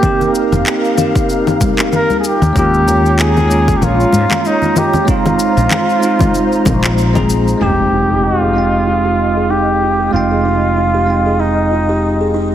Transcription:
Already playing: tine electric piano C4 D#4 G4, analog synth pad D#4 A#4, flugelhorn G4
0.00 tine electric piano A#3 C4 D#4, analog synth pad F5, kick, low conga, shaker
0.05 tine electric piano G4
0.21 low conga, shaker
0.35 shaker
0.52 fretless electric bass F1, low conga, shaker
0.66 clap, shaker
0.84 shaker
0.95 tine electric piano A#3 C4 D#4, low conga, shaker
1.00 tine electric piano G4
1.16 kick, shaker
1.29 shaker
1.47 low conga, shaker
1.61 kick, high conga, shaker
1.79 clap, shaker
1.92 flugelhorn A#4, low conga, shaker
2.10 high conga, shaker
2.19 flugelhorn G#4
2.24 analog synth pad F4 C#5 A#5, flugelhorn G4, shaker
2.42 fretless electric bass D#2, low conga, shaker
2.53 fretless electric bass D#2, tine electric piano G#3 A#3 C#4, kick, shaker
2.58 tine electric piano F4, flugelhorn G4
2.74 shaker
2.88 low conga, shaker
3.06 shaker
3.19 flugelhorn G#4, clap, shaker
3.37 low conga, shaker
3.48 tine electric piano G#3 A#3 C#4, shaker
3.53 tine electric piano F4
3.68 kick, shaker
3.77 flugelhorn G4
3.81 fretless electric bass A#1, flugelhorn F4, low conga, shaker
4.00 shaker
4.12 fretless electric bass G#2, high conga, shaker
4.31 clap, low conga, shaker
4.45 flugelhorn D#4, shaker
4.62 low conga, shaker
4.76 flugelhorn G4, low conga, shaker
4.93 low conga, shaker
5.05 tine electric piano G#3 C4 D#4, analog synth pad D#4 C5, kick, shaker
5.10 flugelhorn F4, tine electric piano F4
5.26 low conga, shaker
5.39 shaker
5.57 fretless electric bass A#1, shaker
5.71 clap, low conga, shaker
5.89 shaker
6.00 tine electric piano G#3 C4 D#4, shaker
6.05 tine electric piano F4
6.19 kick, high conga, low conga, shaker
6.34 shaker
6.52 shaker
6.65 fretless electric bass A#1, kick, high conga, low conga, shaker
6.84 clap, shaker
6.98 shaker
7.14 tine electric piano G#3 C4 D#4 G#4, kick, high conga, low conga, shaker
7.30 shaker
7.48 shaker
7.58 fretless electric bass F1, tine electric piano G#3 C4 D#4, kalimba D#4, flugelhorn G4, analog synth pad D#5, impact, shaker
7.63 tine electric piano G4
7.79 shaker
7.92 kalimba F4, shaker
8.10 kalimba G4, shaker
8.24 flugelhorn F4, shaker
8.42 kalimba G#4, shaker
8.53 tine electric piano G#3 C4 D#4, kalimba D#4
8.58 tine electric piano G5
8.74 shaker
8.87 kalimba F4
9.05 kalimba G4
9.37 kalimba G#4
9.50 kalimba D#4, flugelhorn G4
9.82 kalimba F4
10.00 kalimba G4
10.11 fretless electric bass F1, tine electric piano G#3 C4 D#4, flugelhorn F4
10.16 tine electric piano G5
10.32 kalimba G#4
10.45 kalimba D#4
10.77 kalimba F4
10.94 kalimba G4
11.05 tine electric piano G#3 C4 D#4
11.10 tine electric piano G5
11.26 kalimba G#4
11.40 kalimba D#4, flugelhorn D#4
11.71 kalimba F4, shaker
11.89 kalimba G4
12.21 kalimba G#4
12.34 kalimba D#4, shaker

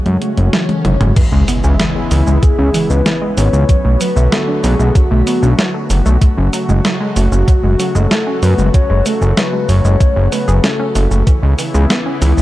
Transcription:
Already playing: analog synth pad C#3 F#3 G#3 A3 F#4, soft synth lead F#4, swell
0.06 analog synth bass F#2, synth arpeggio sound G#3, closed hi-hat
0.22 synth arpeggio sound A3, closed hi-hat
0.37 analog synth bass F#1, synth arpeggio sound C#4, closed hi-hat
0.53 synth arpeggio sound F#3, snare, closed hi-hat, high tom
0.69 synth arpeggio sound G#3, closed hi-hat, high tom
0.85 analog synth bass F#1, synth arpeggio sound F#3, closed hi-hat, mid tom
1.01 analog synth bass F#1, synth arpeggio sound G#3, closed hi-hat, mid tom
1.16 analog synth pad C#3 E3 G#3 B3 E4, synth arpeggio sound E3, kick, closed hi-hat, crash, impact, shaker
1.32 analog synth bass C#2, synth arpeggio sound G#3
1.48 synth arpeggio sound B3, open hi-hat, shaker
1.64 analog synth bass C#2, synth arpeggio sound C#4, shaker
1.80 synth arpeggio sound E3, snare, closed hi-hat, shaker
1.95 synth arpeggio sound G#3
2.11 analog synth bass C#2, synth arpeggio sound E3, soft synth lead E4, open hi-hat, shaker
2.27 analog synth bass C#2, synth arpeggio sound G#3, shaker
2.43 synth arpeggio sound B3, soft synth lead G#4, kick, closed hi-hat, shaker
2.58 analog synth bass C#2, synth arpeggio sound C#4
2.74 synth arpeggio sound E3, open hi-hat, shaker
2.90 analog synth bass C#2, synth arpeggio sound G#3, soft synth lead B4, shaker
3.06 synth arpeggio sound E3, snare, closed hi-hat, shaker
3.22 synth arpeggio sound G#3
3.37 analog synth bass G#1, synth arpeggio sound B3, soft synth lead C#5, open hi-hat, shaker
3.53 analog synth bass C#2, synth arpeggio sound C#4, shaker
3.69 analog synth pad D3 F#3 A3 F#4, synth arpeggio sound F#3, kick, closed hi-hat, shaker
3.85 analog synth bass B1, synth arpeggio sound A3
4.01 synth arpeggio sound F#3, soft synth lead B4, open hi-hat, shaker
4.16 analog synth bass B1, synth arpeggio sound A3, shaker
4.32 synth arpeggio sound B3, soft synth lead A4, snare, closed hi-hat, shaker
4.48 synth arpeggio sound D4
4.64 analog synth bass B1, synth arpeggio sound F#3, soft synth lead G#4, open hi-hat, shaker
4.79 analog synth bass B1, synth arpeggio sound A3, shaker
4.95 synth arpeggio sound F#3, soft synth lead F#4, kick, closed hi-hat, shaker
5.11 analog synth bass B1, synth arpeggio sound A3
5.27 synth arpeggio sound B3, open hi-hat, shaker
5.43 analog synth bass B1, synth arpeggio sound D4, shaker
5.59 synth arpeggio sound F#3, snare, closed hi-hat, shaker
5.74 synth arpeggio sound A3
5.90 analog synth bass F#1, synth arpeggio sound F#3, open hi-hat, shaker
6.06 analog synth bass B1, synth arpeggio sound A3, shaker
6.22 analog synth pad C#3 F#3 A3, synth arpeggio sound A3, kick, closed hi-hat, shaker
6.37 analog synth bass F#1, synth arpeggio sound C#4
6.53 synth arpeggio sound F#3, open hi-hat, shaker
6.69 analog synth bass F#1, synth arpeggio sound G#3, shaker
6.85 synth arpeggio sound F#3, snare, closed hi-hat, shaker
7.01 synth arpeggio sound G#3
7.16 analog synth bass F#1, synth arpeggio sound A3, soft synth lead F#4, open hi-hat, shaker
7.32 analog synth bass F#1, synth arpeggio sound C#4, shaker
7.48 synth arpeggio sound F#3, kick, closed hi-hat, shaker
7.63 analog synth bass F#1, synth arpeggio sound G#3
7.79 synth arpeggio sound F#3, open hi-hat, shaker
7.95 analog synth bass F#1, synth arpeggio sound G#3, soft synth lead A4, shaker
8.11 synth arpeggio sound A3, snare, closed hi-hat, shaker
8.27 synth arpeggio sound C#4
8.43 analog synth bass F#2, synth arpeggio sound F#3, soft synth lead B4, open hi-hat, shaker
8.58 analog synth bass F#1, synth arpeggio sound G#3, shaker
8.74 synth arpeggio sound F#3, soft synth lead C#5, kick, closed hi-hat, shaker
8.90 analog synth bass F#1, synth arpeggio sound G#3
9.06 synth arpeggio sound A3, soft synth lead A4, open hi-hat, shaker
9.21 analog synth bass F#1, synth arpeggio sound C#4, shaker
9.37 synth arpeggio sound F#3, soft synth lead B4, snare, closed hi-hat, shaker
9.53 synth arpeggio sound G#3
9.69 analog synth bass F#1, synth arpeggio sound F#3, soft synth lead C#5, open hi-hat, shaker
9.85 analog synth bass F#1, synth arpeggio sound G#3, shaker
10.01 synth arpeggio sound A3, kick, closed hi-hat, shaker
10.16 analog synth bass F#1, synth arpeggio sound C#4
10.32 synth arpeggio sound A3, soft synth lead B4, open hi-hat, shaker
10.48 analog synth bass F#1, synth arpeggio sound G#4, shaker
10.64 synth arpeggio sound C#4, soft synth lead A4, snare, closed hi-hat, shaker
10.80 synth arpeggio sound C#4
10.95 analog synth bass F#1, synth arpeggio sound A3, open hi-hat, shaker
11.11 analog synth bass F#1, synth arpeggio sound A3, shaker
11.27 synth arpeggio sound E3, analog synth pad E3 B3 E4, kick, closed hi-hat, shaker
11.43 analog synth bass C#2, synth arpeggio sound G#3
11.59 synth arpeggio sound E3, open hi-hat, shaker
11.74 analog synth bass C#2, synth arpeggio sound G#3, shaker
11.90 synth arpeggio sound B3, snare, closed hi-hat, shaker
12.06 synth arpeggio sound C#4
12.22 analog synth bass C#2, synth arpeggio sound E3, soft synth lead E4, open hi-hat, shaker
12.37 analog synth bass C#2, synth arpeggio sound G#3, shaker

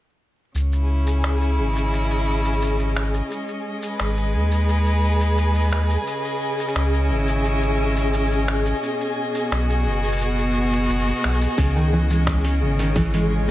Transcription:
0.54 sub bass C#2, string quartet C#3, synth texture G#4 G#5, shaker
0.61 string quartet C#4
0.72 shaker
0.78 string quartet E4
1.07 shaker
1.24 finger snap, shaker
1.41 shaker
1.58 sub bass G#1
1.69 string quartet D#5
1.76 shaker
1.93 shaker
2.10 shaker
2.45 shaker
2.62 shaker
2.79 shaker
2.97 finger snap
3.14 shaker
3.31 string quartet G#3, shaker
3.48 shaker
3.82 string quartet G#4, shaker
3.90 string quartet B4
3.99 sub bass G#1, finger snap, shaker
4.17 shaker
4.34 sub bass D#2
4.51 shaker
4.68 shaker
4.86 shaker
5.20 shaker
5.38 shaker
5.55 shaker
5.59 shaker
5.64 shaker
5.68 shaker
5.72 finger snap, shaker
5.77 shaker
5.81 shaker
5.85 shaker
5.90 shaker
6.06 string quartet C#3, shaker
6.25 shaker
6.58 string quartet C#4, shaker
6.68 shaker
6.75 sub bass C#2, finger snap
6.93 shaker
6.99 string quartet E4
7.10 sub bass G#1
7.28 shaker
7.45 shaker
7.62 shaker
7.96 shaker
8.14 shaker
8.31 shaker
8.48 finger snap
8.66 shaker
8.83 string quartet B2, shaker
9.00 shaker
9.25 string quartet B3
9.35 shaker
9.42 string quartet F#4
9.51 sub bass B1, finger snap, shaker
9.70 shaker
9.85 sub bass F#1
10.04 shaker
10.08 shaker
10.12 shaker
10.17 shaker
10.21 shaker
10.38 shaker
10.73 shaker
10.89 sub bass F#1, shaker
11.07 shaker
11.24 sub bass B1, finger snap
11.41 shaker
11.58 sub bass C#2, steel-string acoustic guitar C#3, string quartet C#3, synth texture G#4 G#5, kick, open hi-hat, shaker
11.75 steel-string acoustic guitar D#3, shaker
11.93 steel-string acoustic guitar E3
12.02 string quartet C#4
12.10 steel-string acoustic guitar G#3, shaker
12.27 finger snap, kick, open hi-hat, shaker
12.44 steel-string acoustic guitar C#4, open hi-hat, shaker
12.61 sub bass G#1, steel-string acoustic guitar C#3
12.79 steel-string acoustic guitar D#3, open hi-hat, shaker
12.96 steel-string acoustic guitar E3, kick, open hi-hat, shaker
13.14 steel-string acoustic guitar G#3, open hi-hat, shaker

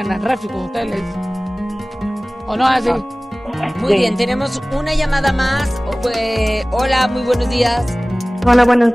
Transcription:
Already playing: glass harmonica G#5
0.05 nylon-string guitar G#3, glass harmonica A#4 D#5 C6
0.27 nylon-string guitar A#3
0.49 nylon-string guitar C4
0.81 nylon-string guitar C#4
0.92 nylon-string guitar F3
1.14 nylon-string guitar F#3
1.57 nylon-string guitar G#3
1.79 nylon-string guitar A#3, glass harmonica F5 C#6
2.01 nylon-string guitar G#3
2.23 nylon-string guitar A#3
2.55 nylon-string guitar C4
2.66 nylon-string guitar C#4
3.31 nylon-string guitar A#3
3.53 nylon-string guitar D#3, glass harmonica A#4 D#5 F#5
3.75 nylon-string guitar F3
3.97 nylon-string guitar F#3
4.29 nylon-string guitar G#3
4.40 nylon-string guitar C3
4.62 nylon-string guitar C#3
5.05 nylon-string guitar D#3
5.24 808-style bass A#1, nylon-string guitar F#3, grand piano A#3 F#4 G#4, glass harmonica G#5 C#6, kick, closed hi-hat
5.30 grand piano C#5
5.49 808-style bass A#2, nylon-string guitar G#3
5.57 808-style bass A#1, grand piano A#3 F#4 G#4, kick, closed hi-hat
5.63 grand piano C#5, closed hi-hat
5.71 nylon-string guitar A#3, closed hi-hat
5.76 closed hi-hat
5.89 808-style bass G#1, grand piano A#3 F#4 G#4, cross-stick
5.95 grand piano C#5
6.03 nylon-string guitar C4, closed hi-hat
6.14 nylon-string guitar C#4, snare
6.36 808-style bass A#1, kick
6.47 closed hi-hat
6.77 grand piano A#3 F#4 G#4, nylon-string guitar A#3, closed hi-hat
6.82 grand piano C#5
6.98 nylon-string guitar G#3, grand piano A#3 G#4 C5, glass harmonica D#5 G#5 C6, closed hi-hat
7.04 grand piano D#5
7.23 nylon-string guitar A#3
7.30 808-style bass A#1, grand piano A#3 G#4 C5, kick, closed hi-hat
7.35 grand piano D#5
7.44 nylon-string guitar C4
7.55 808-style bass A#2
7.66 808-style bass A#1, cross-stick, closed hi-hat
7.77 808-style bass A#2, nylon-string guitar C#4, kick
7.88 nylon-string guitar F3, closed hi-hat
8.10 nylon-string guitar F#3
8.20 closed hi-hat
8.42 808-style bass A#1, kick
8.50 nylon-string guitar G#3, grand piano A#3 G#4 C5, snare, closed hi-hat
8.56 grand piano D#5
8.64 closed hi-hat

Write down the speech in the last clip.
en el refri, como ustedes le dicen. ¿O no es así? Muy Sí. bien, tenemos una llamada más. Eh, hola, muy buenos días. Hola, buenos